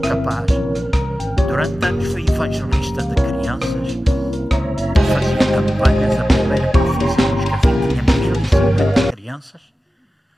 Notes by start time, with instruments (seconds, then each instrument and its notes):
Already playing: tine electric piano E3, tonewheel organ E3 C4 C#4 A#4
0.04 fingered electric bass G1, tine electric piano C4 E4 A#4 E5, cross-stick, closed hi-hat
0.31 closed hi-hat
0.48 fingered electric bass A#1, tine electric piano C4 E4 A#4 C#5, kick, closed hi-hat
0.75 cross-stick, closed hi-hat
0.93 fingered electric bass C2, tine electric piano A#5, kick, cross-stick, closed hi-hat
1.20 fingered electric bass G#1, tine electric piano G5, closed hi-hat
1.37 fingered electric bass G1, tine electric piano G2 A#3 F4 G4 C#5, tonewheel organ F3 A#3 G4, kick, closed hi-hat
1.64 closed hi-hat
1.82 fingered electric bass F1, tine electric piano A#3 F4 G4 A#4, cross-stick, closed hi-hat
2.10 closed hi-hat
2.27 fingered electric bass G1, tine electric piano A#3 F4 G4 D#5, kick, closed hi-hat
2.55 closed hi-hat
2.72 fingered electric bass F1, tine electric piano A#5, kick, cross-stick, closed hi-hat
2.99 fingered electric bass C#2, tine electric piano F5, closed hi-hat
3.16 fingered electric bass C2, tine electric piano C3 C4 E4 A#4 C#5, tonewheel organ C4 C#4 E4, kick, closed hi-hat
3.43 closed hi-hat
3.61 fingered electric bass A#1, tine electric piano C4 E4 A#4 C5, cross-stick, closed hi-hat
3.89 fingered electric bass A#1, closed hi-hat
4.06 fingered electric bass C2, tine electric piano C4 E4 A#4 C#5, kick, closed hi-hat
4.33 tine electric piano A#4, closed hi-hat
4.51 fingered electric bass C#2, tine electric piano C5, tonewheel organ C#5 E5 A#5, kick, cross-stick, closed hi-hat
4.77 fingered electric bass F#1, tine electric piano E5, closed hi-hat
4.95 fingered electric bass F1, tonewheel organ G3 G#3 D#4 C5 D#5 G#5, tine electric piano G#3 D#4 F4 G4 C5, kick, crash
5.21 tine electric piano G#3 D#4 F4 G4 C5, tonewheel organ C5 D#5 G5, ride
5.39 fingered electric bass G1, tine electric piano G#3 D#4 F4 G4 C5, snare, ride
5.66 tonewheel organ G3 G#3 D#4, ride
5.84 fingered electric bass G#1, tine electric piano G#3 D#4 F4 G4 D#5, tonewheel organ C5 D#5 G#5, kick, ride
6.12 fingered electric bass A#1, ride
6.29 fingered electric bass F1, tine electric piano G#3 D#4 F4 G4 A#4, tonewheel organ C5 D#5 G#5, kick, snare, ride
6.56 ride
6.73 fingered electric bass E1, tonewheel organ E3 A#3 C#4 G5 A#5 C#6, tine electric piano E3 A#3 C#4 E4 G4 C5, kick, ride
7.00 tine electric piano A#3 C#4 E4 G4 C#5, tonewheel organ G5 C6, ride
7.18 fingered electric bass G1, tine electric piano A#3 C#4 E4 G4 C#5, snare, ride
7.46 ride
7.63 fingered electric bass A#1, tine electric piano A#3 C#4 E4 G4 A#4, kick, ride
7.90 fingered electric bass C2, ride
8.07 fingered electric bass G#1, tine electric piano A#3 C#4 E4 G4 A#4, tonewheel organ A#5, kick, snare, ride
8.34 tonewheel organ G#5, ride
8.43 snare
8.52 fingered electric bass G1, tine electric piano G2 A#3 C#4 F4 G4 C#5, tonewheel organ F3 A#3 C#4 A#4 C#5 G5, kick, ride
8.78 tine electric piano A#3 C#4 F4 G4 D#5, tonewheel organ A#4 C#5 F5, ride
8.96 fingered electric bass A#1, tine electric piano A#3 C#4 F4 G4 C#5, snare, ride